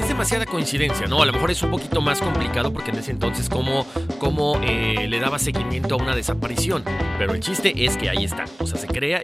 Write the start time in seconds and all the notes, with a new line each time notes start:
0.01 A1 G3 A3 C#4 F#4 B4, kick, closed hi-hat, low conga
0.16 muted clean electric guitar stroke, closed hi-hat, muted conga
0.31 B3, muted clean electric guitar stroke, closed hi-hat, high conga
0.47 G3 C#4 F#4 B4, closed hi-hat
0.60 muted clean electric guitar stroke, snare, muted conga, high conga
0.75 B1, closed hi-hat, muted conga
0.89 G3 C#4 F#4 G4 B4, kick, closed hi-hat, low conga
1.05 E2, muted clean electric guitar stroke, snare, closed hi-hat
1.18 A2 G3, muted clean electric guitar stroke, closed hi-hat, muted conga, high conga
1.33 G3 C#4 F#4 G4 B4, muted clean electric guitar stroke, kick, muted conga
1.47 muted clean electric guitar stroke, muted fingered electric bass stroke, kick, snare, open hi-hat
1.62 A2 E3 G4, muted clean electric guitar stroke, kick, closed hi-hat
1.76 muted clean electric guitar stroke, snare
1.91 A2 E3, muted clean electric guitar stroke, kick, snare, closed hi-hat, muted conga, high conga
2.05 G4, muted clean electric guitar stroke, snare, closed hi-hat, low conga
2.21 F#1 G3 C#4 F#4 B4, snare, closed hi-hat
2.34 E1 E3 B3 D4 G4 B4, kick, closed hi-hat, muted conga, low conga
2.50 muted clean electric guitar stroke, closed hi-hat, muted conga
2.64 A3, muted clean electric guitar stroke, closed hi-hat, high conga
2.79 B3 D4 G4 B4, closed hi-hat
2.93 muted clean electric guitar stroke, snare, muted conga, high conga
3.08 G1, closed hi-hat, muted conga
3.21 G3 B3 D4 G4 B4, kick, closed hi-hat, low conga
3.38 B1, muted clean electric guitar stroke, snare, closed hi-hat
3.51 E2 G3, muted clean electric guitar stroke, closed hi-hat, muted conga, high conga
3.66 B3 D4 G4 B4, muted clean electric guitar stroke, muted conga
3.80 muted clean electric guitar stroke, muted fingered electric bass stroke, snare, open hi-hat
3.95 E2 E3, muted clean electric guitar stroke, closed hi-hat
4.09 muted clean electric guitar stroke, snare, muted conga
4.23 E2 E3, muted clean electric guitar stroke, kick, snare, muted conga, high conga
4.38 muted clean electric guitar stroke, closed hi-hat, low conga
4.54 G1 G3 B3 D4 G4 B4, kick, snare, closed hi-hat
4.68 A1 G3 A3 C#4 F#4 B4, kick, closed hi-hat, muted conga, low conga
4.82 muted clean electric guitar stroke, closed hi-hat, muted conga
4.97 B3, muted clean electric guitar stroke, closed hi-hat, high conga
5.12 G3 C#4 F#4 B4, closed hi-hat
5.26 muted clean electric guitar stroke, snare, muted conga, high conga
5.40 B1, closed hi-hat, muted conga
5.54 G3 C#4 F#4 B4, kick, closed hi-hat, low conga
5.70 E2, muted clean electric guitar stroke, snare, closed hi-hat
5.83 A2 G3, muted clean electric guitar stroke, closed hi-hat, muted conga, high conga
5.99 G3 C#4 F#4 B4, muted clean electric guitar stroke, kick
6.13 muted fingered electric bass stroke, muted clean electric guitar stroke, kick, snare, open hi-hat
6.28 A2 E3, muted clean electric guitar stroke, kick, closed hi-hat
6.42 muted clean electric guitar stroke, snare, muted conga
6.56 A2 E3, muted clean electric guitar stroke, kick, closed hi-hat, muted conga, high conga
6.71 muted clean electric guitar stroke, snare, closed hi-hat, low conga
6.87 F#1 G3 C#4 F#4 B4, snare, closed hi-hat
7.00 E1 E3 B3 D4 G4 B4, kick, closed hi-hat, low conga
7.15 muted clean electric guitar stroke, muted conga
7.29 A3, muted clean electric guitar stroke, closed hi-hat, high conga
7.45 B3 D4 G4 B4, closed hi-hat
7.58 muted clean electric guitar stroke, snare, high conga
7.73 G1, closed hi-hat, muted conga
7.87 G3 B3 D4 G4 B4, kick, closed hi-hat, low conga
8.03 B1, muted clean electric guitar stroke, snare, closed hi-hat
8.16 E2 G3, muted clean electric guitar stroke, closed hi-hat, high conga
8.32 B3 D4 G4 B4, muted clean electric guitar stroke, closed hi-hat
8.46 muted fingered electric bass stroke, muted clean electric guitar stroke, snare, open hi-hat
8.61 E2 E3, muted clean electric guitar stroke, closed hi-hat
8.75 muted clean electric guitar stroke, snare
8.89 E2 E3, muted clean electric guitar stroke, kick, snare, high conga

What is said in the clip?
Es demasiada coincidencia, ¿no? A lo mejor es un poquito más complicado porque en ese entonces, ¿cómo, cómo eh, le daba seguimiento a una desaparición? Pero el chiste es que ahí está, o sea, se crea